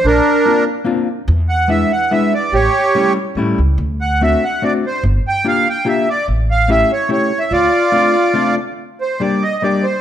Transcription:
<<
  \new Staff \with { instrumentName = "Accordion" } { \time 3/4 \key d \minor \tempo 4 = 144 <d' bes'>4. r4. | r8 fis''8 e''8 fis''8 e''8 d''8 | <g' cis''>4. r4. | r8 fis''8 e''8 fis''8 d''8 c''8 |
r8 g''8 f''8 g''8 e''8 d''8 | r8 f''8 e''8 cis''8 \tuplet 3/2 { cis''4 e''8 } | <f' d''>2~ <f' d''>8 r8 | \key g \minor r8 c''8 d''8 ees''8 d''8 c''8 | }
  \new Staff \with { instrumentName = "Hollow-body jazz guitar" } { \time 3/4 \key d \minor r4 <bes c' d' f'>8 r8 <bes c' d' f'>8 r8 | r4 <gis b d' e'>8 r8 <gis b d' e'>8 r8 | r4 <g a cis' e'>8 r8 <g a cis' e'>8 r8 | r4 <a c' d' fis'>8 r8 <a c' d' fis'>8 r8 |
r4 <bes d' f' g'>8 r8 <bes d' f' g'>8 r8 | r4 <a cis' e' g'>8 r8 <a cis' e' g'>8 r8 | r4 <a c' d' f'>8 r8 <a c' d' f'>8 r8 | \key g \minor r4 <g bes d' g'>8 r8 <g bes d' g'>8 r8 | }
  \new Staff \with { instrumentName = "Upright bass" } { \clef bass \time 3/4 \key d \minor bes,,8 r2 r8 | e,2 r4 | a,,8 r4. a,,8 cis,8 | d,2 r4 |
g,,8 r2 r8 | a,,2 r4 | d,8 r2 r8 | \key g \minor r2. | }
>>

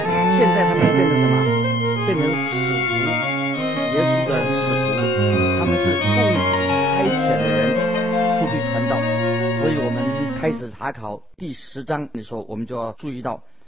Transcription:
<<
  \new Staff \with { instrumentName = "Violin" } { \time 3/4 \key bes \phrygian \tempo 4 = 85 a''4 c'''2 | des'''2 c'''4 | ees'''4 f'''8 ees'''8 des'''4 | \key bes \minor c'''16 bes''16 aes''8 ges''16 f''16 ees''8 des''16 ees''16 f''8 |
bes''2~ bes''8 r8 | }
  \new Staff \with { instrumentName = "Violin" } { \time 3/4 \key bes \phrygian r2. | f''2 ees''4 | c''2 des''8 ees''8 | \key bes \minor bes'4 c''2 |
des''2~ des''8 r8 | }
  \new Staff \with { instrumentName = "Viola" } { \time 3/4 \key bes \phrygian a'2 bes'16 c''16 bes'16 aes'16 | bes'16 aes'16 ges'8 f'16 ees'16 des'8 c'16 des'16 ees'8 | aes'4 ges'4 f'8 ees'8 | \key bes \minor des'4 c'8 bes8 a4 |
bes16 c'16 des'16 ees'16 f'16 ges'16 f'16 ees'16 des'8 c'16 bes16 | }
  \new Staff \with { instrumentName = "Cello" } { \clef bass \time 3/4 \key bes \phrygian f16 ges16 f8 ees16 des16 c8 bes,4 | des8 c8 bes,8 des8 ees8 c8 | ees16 des16 c8 bes,16 aes,16 ges,8 f,16 ges,16 aes,8 | \key bes \minor ges,8 des8 ees4 f4 |
bes,2~ bes,8 r8 | }
>>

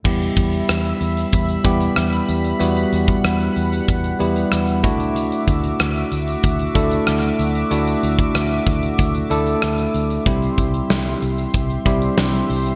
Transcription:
<<
  \new Staff \with { instrumentName = "Analog synth pad" } { \time 4/4 \key e \minor \tempo 4 = 94 << { <g b''>1~ | <g b''>2.~ <g b''>8 <fis' d'''>8~ | <fis' d'''>1~ | <fis' d'''>1 |
<g' c'''>1 | } \\ { e''1 | fis''2.~ fis''8 e''8~ | e''1~ | e''1 |
e''1 | } >> }
  \new Staff \with { instrumentName = "Tine electric piano" } { \time 4/4 \key e \minor <g b e' g'>4. r4 <g b e' g'>4 r8 | <g b e' fis'>4. r4 <g b e' g'>4 <a d' e' fis'>8~ | <a d' e' fis'>4 r4. <a d' e' a'>4 r8 | <a d' e' fis'>4. r4 <a d' e' a'>4 r8 |
<g c' e' g'>4. r4 <g c' e' g'>4 r8 | }
  \new Staff \with { instrumentName = "Fingered electric bass" } { \clef bass \time 4/4 \key e \minor e,8 e,8 e,8 e,8 e,8 e,8 e,8 e,8 | e,8 e,8 e,8 e,8 e,8 e,8 e,8 d,8~ | d,8 d,8 d,8 d,8 d,8 d,8 d,8 d,8 | d,8 d,8 d,8 d,8 d,8 d,8 d,8 d,8 |
c,8 c,8 c,8 c,8 c,8 c,8 c,8 c,8 | }
  \new DrumStaff \with { instrumentName = "Drums" } \drummode { \time 4/4 <cymc bd>16 hh16 <hh bd>16 hh16 <hh ss>16 hh16 hh16 hh16 <hh bd>16 hh16 <hh bd>16 hh16 <hh ss>16 hh16 hh16 hh16 | hh16 hh16 hh16 <hh bd>16 <hh ss>16 hh16 hh16 hh16 <hh bd>16 hh16 hh16 hh16 <hh ss>16 hh16 <hh bd>16 hh16 | hh16 hh16 <hh bd>16 hh16 <hh ss>16 hh16 hh16 hh16 <hh bd>16 hh16 <hh bd>16 hh16 <hh ss>16 hh16 hh16 hh16 | hh16 hh16 hh16 <hh bd>16 <hh ss>16 hh16 <hh bd>16 hh16 <hh bd>16 hh16 hh16 hh16 <hh ss>16 hh16 hh16 hh16 |
<hh bd>16 hh16 <hh bd>16 hh16 sn16 hh16 hh16 hh16 <hh bd>16 hh16 <hh bd>16 hh16 sn16 hh16 hho16 hh16 | }
>>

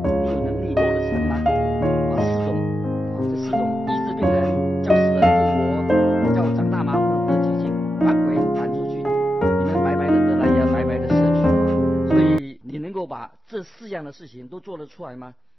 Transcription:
<<
  \new Staff \with { instrumentName = "Grand piano" } { \time 6/8 \key bes \minor \tempo 4. = 58 << { des''4 ees''4 f''8 des''8 | ees''2 f''8 a''8 | des''4 ees''8 f''4 c''8 | bes'4 f'8 des'4 ees'8 |
\key des \major f'4 aes'8 bes'8 f'8 ees'8 | c'4 d'8 c'4 ees'8 | } \\ { f'4 ges'4 aes'8 f'8 | aes'2 r4 | f'4 ges'8 a'4 ees'8 | des'2 r4 |
aes4. des'4. | g4. aes4. | } >> }
  \new Staff \with { instrumentName = "Grand piano" } { \clef bass \time 6/8 \key bes \minor des,8 aes,8 des8 ees,8 bes,8 ees8 | aes,8 ees8 c'8 c8 a8 c8 | ges,8 des8 ges8 f,8 c8 a8 | bes,8 f8 bes8 f8 bes8 f8 |
\key des \major des8 des8 des8 ges,8 des8 bes8 | e,8 c8 e8 f,8 c8 ees8 | }
>>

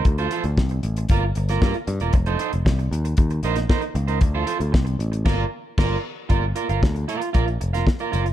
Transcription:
<<
  \new Staff \with { instrumentName = "Clean electric guitar" } { \time 4/4 \key g \minor \tempo 4 = 115 r16 <f' a' c''>16 <f' a' c''>16 r4 r16 <f' bes' d''>16 r8 <f' bes' d''>16 <f' bes' d''>16 r8 <f' bes' d''>16 | r16 <ees' a' c''>16 <ees' a' c''>16 r4. r16 <ees' bes' c''>16 r16 <ees' bes' c''>16 r8 <ees' bes' c''>16 | r16 <f' a' c''>16 <f' a' c''>16 r4 r16 <f' bes' d''>8 r8 <f' bes' d''>8 r8 | <f' bes' d''>16 r16 <f' bes' d''>16 <f' bes' f''>16 r8 <f' bes' d''>8 <f' bes' d''>16 r8 <f' bes' f''>16 r16 <f' bes' d''>16 <f' bes' d''>16 r16 | }
  \new Staff \with { instrumentName = "Picked electric bass" } { \clef bass \time 4/4 \key g \minor d,8 r16 d,16 c,8 a,,8 g,,8 g,,8 g,16 r16 g,16 e,,16 | f,,8 r16 f,,16 c,8 ees,8 ees,8 bes,,8 r8 cis,8 | d,8 r16 d,16 c,8 a,,8 g,,8 r8 g,,8 r8 | g,,8 r16 g,,16 d,8 r8 bes,,8 f,,8 r8 fis,,8 | }
  \new DrumStaff \with { instrumentName = "Drums" } \drummode { \time 4/4 <hh bd>16 hh16 hh16 hh16 <bd sn>16 hh16 hh16 hh16 <hh bd>8 hh16 <hh sn>16 <bd sn>16 hh16 hh16 hh16 | <hh bd>16 hh16 hh16 hh16 <bd sn>16 hh16 hh16 hh16 <hh bd>16 hh16 hh16 <hh sn>16 <bd sn>16 hh16 hh16 hh16 | <hh bd>8 hh16 hh16 <bd sn>16 hh16 hh16 hh16 <cymc bd sn>4 <cymc bd sn>4 | <hh bd>8 hh16 hh16 <bd sn>16 hh16 hh16 hh16 <hh bd>16 hh16 hh16 <hh sn>16 <bd sn>16 hh16 hh16 hh16 | }
>>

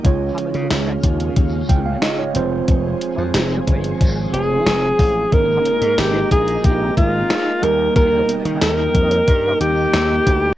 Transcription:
<<
  \new Staff \with { instrumentName = "Alto saxophone" } { \time 4/4 \key ees \major \tempo 4 = 91 r1 | r2 r8 aes'4. | bes'4 g'8 aes'8 g'8 f'4 bes'8 | bes'8 r8 bes'4. g'4. | }
  \new Staff \with { instrumentName = "Tine electric piano" } { \time 4/4 \key ees \major << { r2 r8 g''16 f''16 ees''16 des''8 r16 | r1 | r1 | r1 | } \\ { <aes des' f' des''>2.~ <aes des' f' des''>8 <aes c' f' c''>8~ | <aes c' f' c''>2.~ <aes c' f' c''>8 r8 | <aes bes ees' bes'>2.~ <aes bes ees' bes'>8 <g bes ees' bes'>8~ | <g bes ees' bes'>2.~ <g bes ees' bes'>8 r8 | } >> }
  \new Staff \with { instrumentName = "String machine" } { \time 4/4 \key ees \major <des aes f'>2.~ <des aes f'>8 <f c' aes'>8~ | <f c' aes'>1 | <aes ees' bes'>2.~ <aes ees' bes'>8 <bes ees' g'>8~ | <bes ees' g'>1 | }
  \new Staff \with { instrumentName = "Slap bass" } { \clef bass \time 4/4 \key ees \major des,8 r16 des16 des,8 ees,8 ees,8 des,8 r8 f,,8 | f,,8 r16 f,16 f,,8 g,,8 aes,,8 f,,8 f,,8 a,,8 | aes,,8 r16 aes,16 aes,,8 bes,,8 bes,,8 aes,,8 r8 ees,8 | ees,8 r16 ees16 ees,8 f,8 g,8 ees,8 ees,8 d,8 | }
  \new DrumStaff \with { instrumentName = "Drums" } \drummode { \time 4/4 <hh bd>8 hh16 hh16 <hh sn>8 <hh bd>16 hh16 <hh bd>8 <hh bd>8 <hh sn>8 hh8 | <hh bd>8 hh8 <hh sn>8 <hh bd>16 hh16 <hh bd>8 hh8 <hh sn>8 <hho bd>8 | <hh bd>8 hh16 hh16 <hh sn>8 <hh bd>16 hh16 <hh bd>8 <hh bd>8 <hh sn>8 hh8 | <hh bd>8 hh16 hh16 <hh sn>8 <hh bd>16 hh16 <hh bd>8 hh8 <hh sn>8 <hh bd>8 | }
>>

